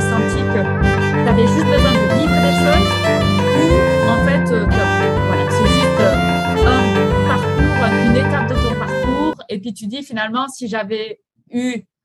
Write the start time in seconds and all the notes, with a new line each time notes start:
Already playing: G3 D4 F4 G4
0.01 G4 A4 B4
0.17 D3 G4 A4 B4, bodhran
0.32 G2 D3, bodhran
0.49 G4 A4 B4, bodhran
0.65 G2 G4 A4 B4, bodhran
0.77 G2 G3 G4 A4, bodhran
0.83 G4
0.93 D4 A4
0.98 G4 B4, bodhran
1.11 D3 D4 G4 A4, bodhran
1.16 A4 B4
1.27 G2 D3 B4, bodhran
1.31 B4
1.46 D4 G4 B4, bodhran
1.59 G2 D4 G4 B4 D5, bodhran
1.63 B4
1.76 F2 F3 D5, bodhran
1.94 D4 F4 C5, bodhran
2.09 A2 D4 F4 C5 E5, bodhran
2.25 F2 F3 F5, bodhran
2.43 D4 F4 C5, bodhran
2.58 F2 D4 F4 C5, bodhran
2.67 E5 G5
2.72 G2 G3 D5, bodhran
2.86 E5
2.90 D4 G4 B4 D5, bodhran
3.04 D3 D4 G4 E5, bodhran
3.08 B4
3.17 G2 D5 E5
3.22 D3, bodhran
3.38 D4 G4 B4, bodhran
3.43 B4
3.47 C5 D5
3.54 C3 D4 G4 B4, bodhran
3.69 F2 F3 C5, bodhran
3.87 D4 F4 C5, bodhran
4.02 A2 D4 F4 C5, bodhran
4.18 F2 F3, bodhran
4.35 D4 F4, bodhran
4.51 F2 D4 F4 C5
4.66 G2 G3 G4, bodhran
4.70 G4
4.84 D4 G4 B4, bodhran
4.99 D3 D4 G4 A4 B4, bodhran
5.15 G2 D3 B4, bodhran
5.33 D4 G4 B4, bodhran
5.47 G2 D4 G4 B4 D5, bodhran
5.64 F2 F3 D5, bodhran
5.81 D4 F4 C5, bodhran
5.97 A2 D4 F4 C5 E5, bodhran
6.12 F2 F3 F5, bodhran
6.29 D4 F4 C5, bodhran
6.44 F2 D4 F4, bodhran
6.48 C5
6.55 A4
6.60 G2 G3 G4, bodhran
6.77 D4 B4, bodhran
6.92 D3 D4 G4 A4 B4, bodhran
7.09 G2 D3 B4, bodhran
7.26 D4 G4 B4 D5, bodhran
7.30 B4
7.42 G2 D4 G4 A4 B4, bodhran
7.57 G2 G3 G4, bodhran
7.75 G4 A4 B4, bodhran
7.90 D3 G4 A4 B4, bodhran
8.06 G2 D3, bodhran
8.24 G4 A4 B4, bodhran
8.39 G2 G4 A4 B4, bodhran
8.51 D5 E5
8.55 G2 D5, bodhran
8.70 A3 B3 G4 B4
8.87 A3 B3 G4 C5, bodhran
9.03 D2 B4, bodhran
9.20 A3 B3 G4, bodhran